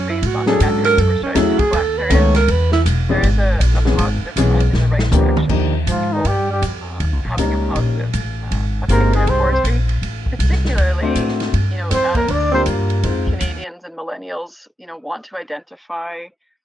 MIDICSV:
0, 0, Header, 1, 7, 480
1, 0, Start_track
1, 0, Tempo, 376884
1, 1247, Time_signature, 4, 2, 24, 8
1, 17374, End_track
2, 0, Start_track
2, 0, Title_t, "Trumpet"
2, 0, Program_c, 0, 56
2, 7518, Note_on_c, 0, 65, 61
2, 7801, Note_on_c, 0, 63, 65
2, 7820, Note_off_c, 0, 65, 0
2, 7986, Note_on_c, 0, 67, 66
2, 8005, Note_off_c, 0, 63, 0
2, 8278, Note_off_c, 0, 67, 0
2, 8304, Note_on_c, 0, 67, 67
2, 8449, Note_off_c, 0, 67, 0
2, 11358, Note_on_c, 0, 70, 82
2, 11627, Note_off_c, 0, 70, 0
2, 11659, Note_on_c, 0, 68, 79
2, 11834, Note_on_c, 0, 72, 73
2, 11853, Note_off_c, 0, 68, 0
2, 12122, Note_off_c, 0, 72, 0
2, 12129, Note_on_c, 0, 72, 83
2, 12285, Note_off_c, 0, 72, 0
2, 15208, Note_on_c, 0, 72, 78
2, 15473, Note_off_c, 0, 72, 0
2, 15496, Note_on_c, 0, 70, 76
2, 15680, Note_on_c, 0, 74, 73
2, 15699, Note_off_c, 0, 70, 0
2, 15969, Note_off_c, 0, 74, 0
2, 15974, Note_on_c, 0, 72, 91
2, 16073, Note_off_c, 0, 72, 0
2, 17374, End_track
3, 0, Start_track
3, 0, Title_t, "Alto saxophone"
3, 0, Program_c, 1, 65
3, 130, Note_on_c, 1, 64, 77
3, 336, Note_on_c, 1, 66, 78
3, 355, Note_off_c, 1, 64, 0
3, 595, Note_off_c, 1, 66, 0
3, 603, Note_on_c, 1, 68, 94
3, 802, Note_on_c, 1, 69, 85
3, 821, Note_off_c, 1, 68, 0
3, 1081, Note_off_c, 1, 69, 0
3, 1089, Note_on_c, 1, 70, 110
3, 1281, Note_on_c, 1, 69, 92
3, 1300, Note_off_c, 1, 70, 0
3, 1563, Note_off_c, 1, 69, 0
3, 1570, Note_on_c, 1, 61, 70
3, 1738, Note_on_c, 1, 64, 84
3, 1757, Note_off_c, 1, 61, 0
3, 2026, Note_on_c, 1, 68, 97
3, 2045, Note_off_c, 1, 64, 0
3, 2223, Note_on_c, 1, 69, 85
3, 2242, Note_off_c, 1, 68, 0
3, 2523, Note_on_c, 1, 71, 96
3, 2542, Note_off_c, 1, 69, 0
3, 2731, Note_on_c, 1, 73, 100
3, 2751, Note_off_c, 1, 71, 0
3, 3002, Note_off_c, 1, 73, 0
3, 3010, Note_on_c, 1, 70, 96
3, 3199, Note_on_c, 1, 71, 108
3, 3218, Note_off_c, 1, 70, 0
3, 3471, Note_off_c, 1, 71, 0
3, 3478, Note_on_c, 1, 64, 93
3, 3581, Note_off_c, 1, 64, 0
3, 7489, Note_on_c, 1, 53, 53
3, 7791, Note_on_c, 1, 51, 55
3, 7810, Note_off_c, 1, 53, 0
3, 7981, Note_on_c, 1, 55, 50
3, 8000, Note_off_c, 1, 51, 0
3, 8271, Note_off_c, 1, 55, 0
3, 8279, Note_on_c, 1, 55, 58
3, 8436, Note_off_c, 1, 55, 0
3, 11335, Note_on_c, 1, 58, 64
3, 11614, Note_off_c, 1, 58, 0
3, 11655, Note_on_c, 1, 56, 70
3, 11819, Note_on_c, 1, 60, 59
3, 11839, Note_off_c, 1, 56, 0
3, 12118, Note_off_c, 1, 60, 0
3, 12126, Note_on_c, 1, 60, 71
3, 12283, Note_off_c, 1, 60, 0
3, 15170, Note_on_c, 1, 60, 62
3, 15453, Note_off_c, 1, 60, 0
3, 15471, Note_on_c, 1, 58, 61
3, 15637, Note_on_c, 1, 62, 59
3, 15656, Note_off_c, 1, 58, 0
3, 15936, Note_off_c, 1, 62, 0
3, 15944, Note_on_c, 1, 60, 76
3, 16111, Note_off_c, 1, 60, 0
3, 17374, End_track
4, 0, Start_track
4, 0, Title_t, "Grand piano"
4, 0, Program_c, 2, 0
4, 596, Note_on_c, 2, 54, 68
4, 600, Note_on_c, 2, 61, 60
4, 605, Note_on_c, 2, 62, 64
4, 610, Note_on_c, 2, 69, 79
4, 1214, Note_off_c, 2, 54, 0
4, 1216, Note_off_c, 2, 61, 0
4, 1218, Note_off_c, 2, 62, 0
4, 1221, Note_off_c, 2, 69, 0
4, 1718, Note_on_c, 2, 54, 80
4, 1718, Note_on_c, 2, 57, 67
4, 1726, Note_on_c, 2, 64, 72
4, 1727, Note_on_c, 2, 61, 74
4, 1729, Note_on_c, 2, 68, 84
4, 1996, Note_off_c, 2, 54, 0
4, 1996, Note_off_c, 2, 57, 0
4, 2000, Note_off_c, 2, 61, 0
4, 2000, Note_off_c, 2, 64, 0
4, 2001, Note_off_c, 2, 68, 0
4, 2671, Note_on_c, 2, 57, 59
4, 2675, Note_on_c, 2, 51, 67
4, 2675, Note_on_c, 2, 59, 58
4, 2681, Note_on_c, 2, 69, 67
4, 2684, Note_on_c, 2, 61, 61
4, 2952, Note_off_c, 2, 57, 0
4, 2954, Note_off_c, 2, 51, 0
4, 2954, Note_off_c, 2, 59, 0
4, 2957, Note_off_c, 2, 69, 0
4, 2958, Note_off_c, 2, 61, 0
4, 3935, Note_on_c, 2, 52, 71
4, 3941, Note_on_c, 2, 56, 67
4, 3945, Note_on_c, 2, 59, 67
4, 3946, Note_on_c, 2, 61, 62
4, 3951, Note_on_c, 2, 68, 74
4, 4099, Note_off_c, 2, 52, 0
4, 4102, Note_off_c, 2, 56, 0
4, 4104, Note_off_c, 2, 59, 0
4, 4105, Note_off_c, 2, 61, 0
4, 4107, Note_off_c, 2, 68, 0
4, 4904, Note_on_c, 2, 52, 60
4, 4905, Note_on_c, 2, 56, 57
4, 4909, Note_on_c, 2, 59, 61
4, 4913, Note_on_c, 2, 61, 54
4, 4916, Note_on_c, 2, 68, 69
4, 5063, Note_off_c, 2, 52, 0
4, 5063, Note_off_c, 2, 56, 0
4, 5065, Note_off_c, 2, 59, 0
4, 5067, Note_off_c, 2, 61, 0
4, 5069, Note_off_c, 2, 68, 0
4, 5569, Note_on_c, 2, 52, 75
4, 5574, Note_on_c, 2, 56, 66
4, 5577, Note_on_c, 2, 59, 63
4, 5580, Note_on_c, 2, 68, 78
4, 5581, Note_on_c, 2, 61, 69
4, 5839, Note_off_c, 2, 52, 0
4, 5841, Note_off_c, 2, 56, 0
4, 5842, Note_off_c, 2, 59, 0
4, 5844, Note_off_c, 2, 61, 0
4, 5844, Note_off_c, 2, 68, 0
4, 6526, Note_on_c, 2, 53, 71
4, 6532, Note_on_c, 2, 59, 68
4, 6534, Note_on_c, 2, 58, 70
4, 6540, Note_on_c, 2, 62, 63
4, 6541, Note_on_c, 2, 67, 81
4, 6797, Note_off_c, 2, 53, 0
4, 6800, Note_off_c, 2, 59, 0
4, 6801, Note_off_c, 2, 58, 0
4, 6803, Note_off_c, 2, 62, 0
4, 6804, Note_off_c, 2, 67, 0
4, 6998, Note_on_c, 2, 53, 58
4, 6999, Note_on_c, 2, 58, 52
4, 7001, Note_on_c, 2, 62, 53
4, 7007, Note_on_c, 2, 67, 61
4, 7009, Note_on_c, 2, 63, 56
4, 7273, Note_off_c, 2, 53, 0
4, 7273, Note_off_c, 2, 58, 0
4, 7274, Note_off_c, 2, 62, 0
4, 7277, Note_off_c, 2, 67, 0
4, 7278, Note_off_c, 2, 63, 0
4, 9409, Note_on_c, 2, 55, 57
4, 9409, Note_on_c, 2, 63, 53
4, 9411, Note_on_c, 2, 58, 54
4, 9412, Note_on_c, 2, 61, 52
4, 9418, Note_on_c, 2, 70, 63
4, 10130, Note_off_c, 2, 55, 0
4, 10131, Note_off_c, 2, 63, 0
4, 10132, Note_off_c, 2, 58, 0
4, 10132, Note_off_c, 2, 61, 0
4, 10135, Note_off_c, 2, 70, 0
4, 11332, Note_on_c, 2, 56, 64
4, 11335, Note_on_c, 2, 60, 53
4, 11336, Note_on_c, 2, 63, 57
4, 11341, Note_on_c, 2, 67, 56
4, 11342, Note_on_c, 2, 72, 65
4, 12054, Note_off_c, 2, 56, 0
4, 12055, Note_off_c, 2, 60, 0
4, 12056, Note_off_c, 2, 63, 0
4, 12058, Note_off_c, 2, 67, 0
4, 12059, Note_off_c, 2, 72, 0
4, 14029, Note_on_c, 2, 57, 60
4, 14039, Note_on_c, 2, 60, 62
4, 14039, Note_on_c, 2, 62, 63
4, 14048, Note_on_c, 2, 66, 57
4, 14048, Note_on_c, 2, 72, 73
4, 14652, Note_off_c, 2, 57, 0
4, 14657, Note_off_c, 2, 60, 0
4, 14657, Note_off_c, 2, 62, 0
4, 14662, Note_off_c, 2, 66, 0
4, 14662, Note_off_c, 2, 72, 0
4, 15958, Note_on_c, 2, 55, 69
4, 15960, Note_on_c, 2, 58, 58
4, 15961, Note_on_c, 2, 62, 58
4, 15963, Note_on_c, 2, 65, 60
4, 15965, Note_on_c, 2, 70, 73
4, 16575, Note_off_c, 2, 55, 0
4, 16576, Note_off_c, 2, 58, 0
4, 16577, Note_off_c, 2, 62, 0
4, 16578, Note_off_c, 2, 65, 0
4, 16579, Note_off_c, 2, 70, 0
4, 16601, Note_on_c, 2, 60, 47
4, 16603, Note_on_c, 2, 56, 53
4, 16609, Note_on_c, 2, 65, 49
4, 16611, Note_on_c, 2, 72, 62
4, 16614, Note_on_c, 2, 63, 46
4, 16878, Note_off_c, 2, 60, 0
4, 16879, Note_off_c, 2, 56, 0
4, 16882, Note_off_c, 2, 65, 0
4, 16883, Note_off_c, 2, 72, 0
4, 16884, Note_off_c, 2, 63, 0
4, 17374, End_track
5, 0, Start_track
5, 0, Title_t, "Upright bass"
5, 0, Program_c, 3, 32
5, 0, Note_on_c, 3, 42, 79
5, 267, Note_off_c, 3, 42, 0
5, 287, Note_on_c, 3, 45, 87
5, 752, Note_off_c, 3, 45, 0
5, 770, Note_on_c, 3, 44, 90
5, 1234, Note_off_c, 3, 44, 0
5, 1240, Note_on_c, 3, 42, 91
5, 1526, Note_off_c, 3, 42, 0
5, 1719, Note_on_c, 3, 40, 87
5, 2005, Note_off_c, 3, 40, 0
5, 2196, Note_on_c, 3, 39, 86
5, 2666, Note_off_c, 3, 39, 0
5, 2673, Note_on_c, 3, 37, 94
5, 3144, Note_off_c, 3, 37, 0
5, 3157, Note_on_c, 3, 40, 94
5, 3625, Note_off_c, 3, 40, 0
5, 3636, Note_on_c, 3, 28, 91
5, 4102, Note_off_c, 3, 28, 0
5, 4110, Note_on_c, 3, 32, 90
5, 4578, Note_off_c, 3, 32, 0
5, 4586, Note_on_c, 3, 34, 95
5, 5058, Note_off_c, 3, 34, 0
5, 5073, Note_on_c, 3, 32, 93
5, 5360, Note_off_c, 3, 32, 0
5, 5552, Note_on_c, 3, 35, 86
5, 6021, Note_off_c, 3, 35, 0
5, 6028, Note_on_c, 3, 34, 85
5, 6499, Note_off_c, 3, 34, 0
5, 6515, Note_on_c, 3, 38, 96
5, 6983, Note_off_c, 3, 38, 0
5, 6993, Note_on_c, 3, 39, 78
5, 7462, Note_off_c, 3, 39, 0
5, 7472, Note_on_c, 3, 44, 83
5, 7941, Note_off_c, 3, 44, 0
5, 7950, Note_on_c, 3, 43, 78
5, 8421, Note_off_c, 3, 43, 0
5, 8429, Note_on_c, 3, 41, 79
5, 8901, Note_off_c, 3, 41, 0
5, 8916, Note_on_c, 3, 39, 78
5, 9076, Note_off_c, 3, 39, 0
5, 9076, Note_on_c, 3, 37, 50
5, 9226, Note_off_c, 3, 37, 0
5, 9234, Note_on_c, 3, 34, 58
5, 9380, Note_off_c, 3, 34, 0
5, 9388, Note_on_c, 3, 37, 73
5, 9861, Note_off_c, 3, 37, 0
5, 9872, Note_on_c, 3, 34, 77
5, 10344, Note_off_c, 3, 34, 0
5, 10363, Note_on_c, 3, 33, 82
5, 10830, Note_off_c, 3, 33, 0
5, 10838, Note_on_c, 3, 32, 77
5, 11308, Note_off_c, 3, 32, 0
5, 11315, Note_on_c, 3, 31, 87
5, 11786, Note_off_c, 3, 31, 0
5, 11798, Note_on_c, 3, 36, 84
5, 12268, Note_off_c, 3, 36, 0
5, 12278, Note_on_c, 3, 34, 81
5, 12749, Note_off_c, 3, 34, 0
5, 12760, Note_on_c, 3, 33, 75
5, 13225, Note_off_c, 3, 33, 0
5, 13233, Note_on_c, 3, 36, 84
5, 13701, Note_off_c, 3, 36, 0
5, 13709, Note_on_c, 3, 38, 78
5, 14185, Note_off_c, 3, 38, 0
5, 14201, Note_on_c, 3, 45, 81
5, 14671, Note_off_c, 3, 45, 0
5, 14686, Note_on_c, 3, 43, 76
5, 15153, Note_off_c, 3, 43, 0
5, 15164, Note_on_c, 3, 41, 78
5, 15632, Note_off_c, 3, 41, 0
5, 15648, Note_on_c, 3, 38, 83
5, 16113, Note_off_c, 3, 38, 0
5, 16126, Note_on_c, 3, 43, 81
5, 16592, Note_off_c, 3, 43, 0
5, 16602, Note_on_c, 3, 41, 88
5, 17069, Note_off_c, 3, 41, 0
5, 17079, Note_on_c, 3, 39, 75
5, 17365, Note_off_c, 3, 39, 0
5, 17374, End_track
6, 0, Start_track
6, 0, Title_t, "Muted upright bass strokes"
6, 1545, Note_on_c, 9, 29, 39
6, 1673, Note_off_c, 9, 29, 0
6, 2021, Note_on_c, 9, 29, 44
6, 2148, Note_off_c, 9, 29, 0
6, 17374, End_track
7, 0, Start_track
7, 0, Title_t, "Drums"
7, 289, Note_on_c, 9, 51, 65
7, 417, Note_off_c, 9, 51, 0
7, 589, Note_on_c, 9, 38, 49
7, 717, Note_off_c, 9, 38, 0
7, 767, Note_on_c, 9, 44, 60
7, 767, Note_on_c, 9, 51, 70
7, 895, Note_off_c, 9, 44, 0
7, 895, Note_off_c, 9, 51, 0
7, 1074, Note_on_c, 9, 38, 45
7, 1075, Note_on_c, 9, 51, 54
7, 1201, Note_off_c, 9, 38, 0
7, 1202, Note_off_c, 9, 51, 0
7, 1250, Note_on_c, 9, 51, 65
7, 1378, Note_off_c, 9, 51, 0
7, 1724, Note_on_c, 9, 38, 40
7, 1725, Note_on_c, 9, 44, 57
7, 1725, Note_on_c, 9, 51, 75
7, 1851, Note_off_c, 9, 38, 0
7, 1852, Note_off_c, 9, 44, 0
7, 1852, Note_off_c, 9, 51, 0
7, 2025, Note_on_c, 9, 36, 60
7, 2026, Note_on_c, 9, 51, 50
7, 2153, Note_off_c, 9, 36, 0
7, 2153, Note_off_c, 9, 51, 0
7, 2202, Note_on_c, 9, 51, 65
7, 2329, Note_off_c, 9, 51, 0
7, 2680, Note_on_c, 9, 44, 61
7, 2680, Note_on_c, 9, 51, 78
7, 2807, Note_off_c, 9, 44, 0
7, 2807, Note_off_c, 9, 51, 0
7, 2986, Note_on_c, 9, 38, 48
7, 2988, Note_on_c, 9, 51, 53
7, 3114, Note_off_c, 9, 38, 0
7, 3115, Note_off_c, 9, 51, 0
7, 3162, Note_on_c, 9, 51, 70
7, 3289, Note_off_c, 9, 51, 0
7, 3462, Note_on_c, 9, 38, 52
7, 3589, Note_off_c, 9, 38, 0
7, 3641, Note_on_c, 9, 44, 57
7, 3641, Note_on_c, 9, 51, 76
7, 3768, Note_off_c, 9, 44, 0
7, 3768, Note_off_c, 9, 51, 0
7, 4119, Note_on_c, 9, 51, 66
7, 4246, Note_off_c, 9, 51, 0
7, 4596, Note_on_c, 9, 44, 51
7, 4596, Note_on_c, 9, 51, 79
7, 4724, Note_off_c, 9, 44, 0
7, 4724, Note_off_c, 9, 51, 0
7, 4762, Note_on_c, 9, 38, 28
7, 4890, Note_off_c, 9, 38, 0
7, 4914, Note_on_c, 9, 38, 49
7, 5042, Note_off_c, 9, 38, 0
7, 5076, Note_on_c, 9, 51, 70
7, 5203, Note_off_c, 9, 51, 0
7, 5561, Note_on_c, 9, 44, 70
7, 5561, Note_on_c, 9, 51, 70
7, 5688, Note_off_c, 9, 44, 0
7, 5688, Note_off_c, 9, 51, 0
7, 5863, Note_on_c, 9, 51, 51
7, 5990, Note_off_c, 9, 51, 0
7, 6036, Note_on_c, 9, 38, 51
7, 6163, Note_off_c, 9, 38, 0
7, 6355, Note_on_c, 9, 38, 76
7, 6483, Note_off_c, 9, 38, 0
7, 6517, Note_on_c, 9, 47, 72
7, 6518, Note_on_c, 9, 44, 65
7, 6644, Note_off_c, 9, 47, 0
7, 6646, Note_off_c, 9, 44, 0
7, 6837, Note_on_c, 9, 47, 95
7, 6964, Note_off_c, 9, 47, 0
7, 6995, Note_on_c, 9, 36, 65
7, 6997, Note_on_c, 9, 49, 69
7, 7122, Note_off_c, 9, 36, 0
7, 7125, Note_off_c, 9, 49, 0
7, 7478, Note_on_c, 9, 44, 57
7, 7478, Note_on_c, 9, 51, 63
7, 7605, Note_off_c, 9, 44, 0
7, 7605, Note_off_c, 9, 51, 0
7, 7957, Note_on_c, 9, 51, 58
7, 8084, Note_off_c, 9, 51, 0
7, 8436, Note_on_c, 9, 44, 45
7, 8436, Note_on_c, 9, 51, 63
7, 8564, Note_off_c, 9, 44, 0
7, 8564, Note_off_c, 9, 51, 0
7, 8917, Note_on_c, 9, 51, 57
7, 9044, Note_off_c, 9, 51, 0
7, 9398, Note_on_c, 9, 44, 53
7, 9398, Note_on_c, 9, 51, 60
7, 9525, Note_off_c, 9, 44, 0
7, 9525, Note_off_c, 9, 51, 0
7, 9878, Note_on_c, 9, 51, 56
7, 10006, Note_off_c, 9, 51, 0
7, 10360, Note_on_c, 9, 44, 45
7, 10360, Note_on_c, 9, 51, 61
7, 10488, Note_off_c, 9, 44, 0
7, 10488, Note_off_c, 9, 51, 0
7, 10846, Note_on_c, 9, 51, 59
7, 10974, Note_off_c, 9, 51, 0
7, 11325, Note_on_c, 9, 44, 52
7, 11325, Note_on_c, 9, 51, 62
7, 11452, Note_off_c, 9, 44, 0
7, 11452, Note_off_c, 9, 51, 0
7, 11631, Note_on_c, 9, 51, 44
7, 11759, Note_off_c, 9, 51, 0
7, 11809, Note_on_c, 9, 51, 51
7, 11936, Note_off_c, 9, 51, 0
7, 12287, Note_on_c, 9, 44, 52
7, 12287, Note_on_c, 9, 51, 60
7, 12415, Note_off_c, 9, 44, 0
7, 12415, Note_off_c, 9, 51, 0
7, 12596, Note_on_c, 9, 51, 39
7, 12723, Note_off_c, 9, 51, 0
7, 12773, Note_on_c, 9, 51, 55
7, 12900, Note_off_c, 9, 51, 0
7, 13070, Note_on_c, 9, 36, 53
7, 13197, Note_off_c, 9, 36, 0
7, 13245, Note_on_c, 9, 44, 46
7, 13245, Note_on_c, 9, 51, 73
7, 13372, Note_off_c, 9, 44, 0
7, 13372, Note_off_c, 9, 51, 0
7, 13400, Note_on_c, 9, 38, 28
7, 13528, Note_off_c, 9, 38, 0
7, 13564, Note_on_c, 9, 38, 44
7, 13691, Note_off_c, 9, 38, 0
7, 13728, Note_on_c, 9, 51, 61
7, 13856, Note_off_c, 9, 51, 0
7, 14207, Note_on_c, 9, 44, 51
7, 14207, Note_on_c, 9, 51, 60
7, 14334, Note_off_c, 9, 44, 0
7, 14334, Note_off_c, 9, 51, 0
7, 14369, Note_on_c, 9, 38, 24
7, 14497, Note_off_c, 9, 38, 0
7, 14520, Note_on_c, 9, 51, 46
7, 14528, Note_on_c, 9, 38, 40
7, 14647, Note_off_c, 9, 51, 0
7, 14655, Note_off_c, 9, 38, 0
7, 14694, Note_on_c, 9, 51, 57
7, 14821, Note_off_c, 9, 51, 0
7, 15167, Note_on_c, 9, 38, 36
7, 15168, Note_on_c, 9, 44, 59
7, 15168, Note_on_c, 9, 51, 72
7, 15294, Note_off_c, 9, 38, 0
7, 15295, Note_off_c, 9, 44, 0
7, 15295, Note_off_c, 9, 51, 0
7, 15469, Note_on_c, 9, 36, 55
7, 15473, Note_on_c, 9, 51, 43
7, 15597, Note_off_c, 9, 36, 0
7, 15600, Note_off_c, 9, 51, 0
7, 15644, Note_on_c, 9, 51, 54
7, 15771, Note_off_c, 9, 51, 0
7, 16120, Note_on_c, 9, 44, 53
7, 16120, Note_on_c, 9, 51, 64
7, 16248, Note_off_c, 9, 44, 0
7, 16248, Note_off_c, 9, 51, 0
7, 16428, Note_on_c, 9, 51, 43
7, 16555, Note_off_c, 9, 51, 0
7, 16601, Note_on_c, 9, 51, 62
7, 16728, Note_off_c, 9, 51, 0
7, 16901, Note_on_c, 9, 36, 55
7, 17029, Note_off_c, 9, 36, 0
7, 17074, Note_on_c, 9, 44, 57
7, 17074, Note_on_c, 9, 51, 64
7, 17201, Note_off_c, 9, 44, 0
7, 17201, Note_off_c, 9, 51, 0
7, 17374, End_track
0, 0, End_of_file